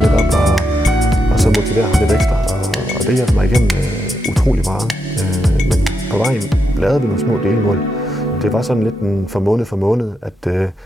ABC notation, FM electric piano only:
X:1
M:4/4
L:1/8
Q:"Swing 16ths" 1/4=111
K:Bm
V:1 name="FM electric piano"
[A,DEFd]4- [A,DEFd] [A,DEFc]3 | z8 | z8 | z8 |
z8 |]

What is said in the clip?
lidt op og, mm. Og så motivere ham lidt ekstra. Og, og det hjalp mig igennem øh, utrolig meget. Øh, men på vejen lavede vi nogle små delmål. Mm. Det var sådan lidt en for måned for måned, at, øh,